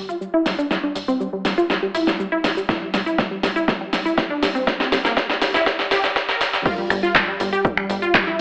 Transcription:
0.00 0.12 G1 medium
0.09 0.17 F4 medium
0.09 cabasa soft
0.21 0.29 G3 medium
0.21 cabasa soft
0.34 0.42 E4 loud
0.46 0.61 G1 medium
0.46 0.54 G3 medium
0.46 snare medium
0.46 open hi-hat loud
0.46 cabasa medium
0.59 0.66 D4 medium
0.59 cabasa soft
0.71 0.79 G3 medium
0.71 snare medium
0.71 cabasa soft
0.83 0.91 D4 medium
0.95 1.11 G1 loud
0.95 1.04 G3 medium
0.95 open hi-hat loud
0.95 cabasa medium
1.08 1.16 C4 medium
1.08 cabasa soft
1.20 1.29 G3 medium
1.20 cabasa soft
1.33 1.41 G3 medium
1.45 1.61 G1 medium
1.45 1.53 G3 medium
1.45 snare medium
1.45 open hi-hat loud
1.45 cabasa medium
1.58 1.66 F4 loud
1.58 cabasa soft
1.70 1.78 G3 medium
1.70 snare medium
1.70 cabasa soft
1.83 1.90 G3 medium
1.95 2.10 G1 medium
1.95 2.03 E4 medium
1.95 open hi-hat loud
1.95 cabasa medium
2.07 2.15 G3 medium
2.07 snare medium
2.07 cabasa soft
2.19 2.28 G3 medium
2.19 cabasa soft
2.32 2.40 E4 loud
2.44 2.60 G1 medium
2.44 2.52 G3 medium
2.44 snare medium
2.44 open hi-hat loud
2.44 cabasa medium
2.57 2.65 G3 medium
2.57 cabasa soft
2.69 2.77 E4 loud
2.69 kick loud
2.69 snare medium
2.69 cabasa soft
2.82 2.90 G3 medium
2.94 3.09 C2 loud
2.94 3.02 G3 medium
2.94 snare medium
2.94 open hi-hat loud
2.94 cabasa medium
3.06 3.14 E4 medium
3.06 cabasa soft
3.18 3.27 G3 medium
3.18 kick loud
3.18 snare medium
3.18 cabasa soft
3.31 3.39 G3 medium
3.43 3.59 C2 medium
3.43 3.52 G3 medium
3.43 snare medium
3.43 open hi-hat loud
3.43 cabasa medium
3.56 3.64 E4 medium
3.56 cabasa soft
3.68 3.76 G3 medium
3.68 kick loud
3.68 snare medium
3.68 cabasa soft
3.81 3.89 G3 medium
3.93 4.09 C2 medium
3.93 4.01 G3 medium
3.93 snare medium
3.93 open hi-hat loud
3.93 cabasa medium
4.05 4.13 E4 medium
4.05 cabasa soft
4.18 4.26 G3 medium
4.18 kick loud
4.18 snare medium
4.18 cabasa soft
4.30 4.38 D4 loud
4.42 4.58 C2 medium
4.42 4.51 G3 medium
4.42 snare medium
4.42 open hi-hat loud
4.42 cabasa medium
4.55 4.63 C4 medium
4.55 cabasa soft
4.67 4.76 G3 medium
4.67 kick loud
4.67 snare medium
4.67 cabasa soft
4.80 4.88 C4 medium
4.80 snare medium
4.92 5.08 C2 loud
4.92 5.00 G3 medium
4.92 snare medium
4.92 open hi-hat loud
4.92 cabasa medium
5.05 5.13 A#3 medium
5.05 snare medium
5.05 cabasa soft
5.17 5.25 G3 medium
5.17 kick loud
5.17 snare loud
5.17 cabasa soft
5.29 5.37 G3 medium
5.29 snare medium
5.42 5.57 C2 medium
5.42 5.50 G3 medium
5.42 snare loud
5.42 open hi-hat loud
5.42 cabasa medium
5.54 5.62 E4 loud
5.54 snare medium
5.54 cabasa soft
5.66 5.75 G3 medium
5.66 kick loud
5.66 snare loud
5.66 cabasa soft
5.79 5.87 G3 medium
5.79 snare medium
5.91 6.07 C2 medium
5.91 6.00 G4 loud
5.91 snare loud
5.91 open hi-hat loud
5.91 cabasa medium
6.04 6.12 G3 medium
6.04 snare medium
6.04 cabasa soft
6.16 6.24 G3 medium
6.16 kick loud
6.16 snare loud
6.16 cabasa soft
6.29 6.37 A#4 loud
6.29 snare loud
6.41 6.57 C2 medium
6.41 6.49 G3 medium
6.41 snare loud
6.41 open hi-hat loud
6.41 cabasa medium
6.53 6.62 G3 medium
6.53 snare loud
6.53 cabasa soft
6.66 6.74 F4 loud
6.66 kick loud
6.66 crash loud
6.66 cabasa soft
6.78 6.86 G3 medium
6.90 7.06 G1 loud
6.90 6.99 G3 medium
6.90 finger snap medium
6.90 open hi-hat loud
6.90 cabasa medium
7.03 7.11 F4 loud
7.03 cabasa soft
7.15 7.23 G3 medium
7.15 kick loud
7.15 clap loud
7.15 cabasa soft
7.28 7.36 G3 medium
7.40 7.56 G1 medium
7.40 7.48 G3 medium
7.40 open hi-hat loud
7.40 cabasa medium
7.53 7.61 G4 loud
7.53 cabasa soft
7.65 7.73 G3 medium
7.65 kick loud
7.65 cabasa soft
7.77 7.85 G3 medium
7.77 finger snap medium
7.90 8.05 G1 medium
7.90 7.98 G3 medium
7.90 open hi-hat loud
7.90 cabasa medium
8.02 8.10 F4 medium
8.02 cabasa soft
8.14 8.23 G3 medium
8.14 kick loud
8.14 clap loud
8.14 cabasa soft
8.27 8.35 E4 loud

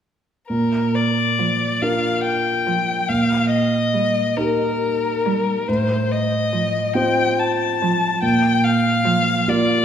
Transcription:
0.49 1.78 A#2 soft
0.49 0.96 A#4 soft
0.94 1.83 D5 soft
1.39 1.71 F3 soft
1.82 3.06 D4 soft
1.82 3.06 F4 soft
1.82 3.06 A#4 soft
1.82 2.23 F5 medium
2.24 3.10 G5 medium
2.67 2.98 F3 soft
3.08 4.34 A#2 soft
3.08 3.50 F5 medium
3.51 4.39 D#5 medium
3.94 4.26 G3 soft
4.37 5.64 D#4 soft
4.37 5.64 G4 soft
4.37 5.70 A#4 soft
4.37 5.64 A#4 soft
5.26 5.57 G3 soft
5.68 6.92 A2 soft
5.68 6.13 C5 medium
6.11 6.96 D#5 medium
6.53 6.85 F3 soft
6.95 8.18 C4 soft
6.95 8.18 F4 soft
6.95 8.18 C5 soft
6.95 7.41 G5 medium
7.39 8.22 A5 medium
7.82 8.12 F3 soft
8.22 9.44 A#2 soft
8.22 8.65 G5 medium
8.64 9.51 F5 medium
9.05 9.37 F3 soft
9.48 9.85 A#3 soft
9.48 9.85 F4 soft
9.48 9.85 D5 soft
9.48 9.85 D5 medium

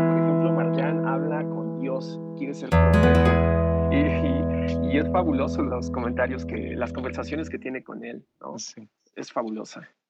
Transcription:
0.00 2.65 E3 soft
0.00 2.66 G#3 soft
0.00 2.67 B3 soft
0.00 2.11 E4 soft
2.72 7.48 E2 soft
2.94 7.70 G#3 soft
3.03 7.79 B3 soft
3.15 7.91 E4 soft
3.25 8.02 G#4 soft

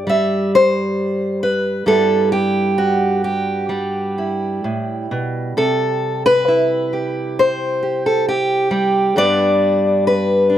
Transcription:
0.00 1.85 G2 medium
0.00 1.82 G4 soft
0.07 1.86 G3 medium
0.07 0.53 E5 medium
0.55 1.43 C5 loud
1.43 1.87 B4 medium
1.86 4.63 G2 medium
1.86 3.68 G3 soft
1.86 5.57 B3 soft
1.86 2.78 E4 soft
1.86 2.32 A4 loud
2.32 3.23 G4 medium
2.78 4.18 F#4 medium
3.24 5.57 G4 medium
3.69 8.70 G3 medium
4.18 5.53 E4 soft
4.64 5.11 A2 medium
5.11 5.57 B2 medium
5.57 9.12 C3 medium
5.57 6.25 A4 loud
6.26 7.39 B4 medium
6.48 9.12 E4 soft
6.93 7.82 G4 soft
7.39 8.06 C5 medium
7.83 8.28 G4 soft
8.06 8.28 A4 medium
8.28 9.17 G4 medium
8.71 9.16 G3 medium
9.16 10.57 G2 medium
9.16 10.57 G3 medium
9.16 10.57 B3 soft
9.16 10.49 D4 soft
9.16 10.06 D5 loud
10.07 10.57 B4 medium
10.50 10.57 D4 soft

